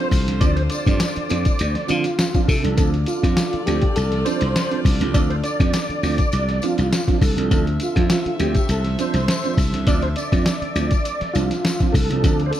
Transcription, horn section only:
0.00 2.44 F4 medium
0.00 2.44 A4 medium
0.00 2.44 C5 medium
2.78 7.18 F4 medium
2.78 7.18 A4 medium
2.78 7.18 D5 medium
7.50 11.90 A4 medium
7.50 11.90 C5 medium
7.50 11.90 E5 medium
12.23 12.60 F4 medium
12.23 12.60 A4 medium
12.23 12.60 D5 medium

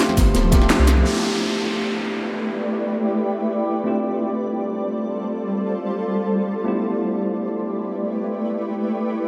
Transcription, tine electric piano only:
0.00 0.51 A3 loud
0.00 0.51 C4 medium
0.00 0.52 D4 medium
0.00 0.53 F4 loud
0.00 0.54 G4 loud
0.00 1.07 B4 medium
0.51 1.02 A3 medium
0.51 1.03 C4 medium
0.51 1.03 D4 medium
0.51 1.04 F4 medium
0.51 1.04 G4 loud
1.03 3.83 A3 medium
1.03 3.83 B3 medium
1.03 3.84 D4 medium
1.03 3.84 E4 medium
1.03 3.85 G4 medium
3.84 6.63 A3 medium
3.84 6.64 C4 medium
3.84 6.64 D4 medium
3.84 6.65 F4 medium
3.84 6.65 G4 medium
6.64 9.28 A3 medium
6.64 9.28 B3 medium
6.64 9.28 D4 medium
6.64 9.28 E4 medium
6.64 9.28 G4 medium

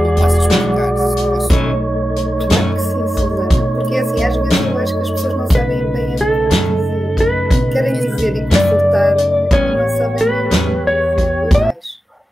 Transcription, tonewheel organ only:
0.00 1.46 G#3 medium
0.00 1.46 F#4 medium
0.00 1.46 D5 medium
1.50 5.46 A3 medium
1.50 5.47 D#4 medium
1.50 5.46 C#5 medium
5.49 9.46 C#3 medium
5.49 9.46 A3 medium
5.49 9.46 D#4 soft
9.51 11.71 B3 medium
9.51 11.71 G4 soft
9.51 11.71 C#5 soft

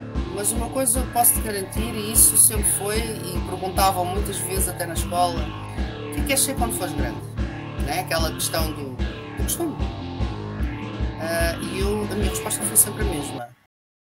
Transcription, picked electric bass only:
0.00 0.11 D1 medium
0.15 0.34 F1 medium
0.35 0.72 D1 medium
0.76 0.94 D1 medium
0.96 1.72 D1 medium
1.76 1.94 F1 medium
1.96 2.33 D1 medium
2.36 2.54 D1 medium
2.56 3.32 D1 medium
3.36 3.55 G1 loud
3.57 3.76 F1 medium
3.77 4.14 G#1 loud
4.17 4.93 D1 medium
4.97 5.16 G1 medium
5.17 5.36 F1 medium
5.37 5.74 G#1 loud
5.77 6.54 D1 medium
6.58 6.76 F1 medium
6.78 7.16 D1 medium
7.19 7.37 D1 medium
7.38 8.15 D1 medium
8.18 8.37 F1 loud
8.39 8.76 D1 medium
8.79 8.98 D1 medium
8.99 9.75 D1 loud
9.80 9.98 G1 loud
10.01 10.19 F1 loud
10.20 10.57 G#1 loud
10.59 11.36 D1 loud
11.41 11.59 G1 loud
11.61 11.80 F1 medium
11.81 12.18 G#1 loud
12.21 12.37 D1 loud
12.43 12.58 D1 medium
12.63 12.78 D1 medium
12.83 12.98 D1 medium
13.02 13.17 D1 loud
13.21 13.37 D1 medium

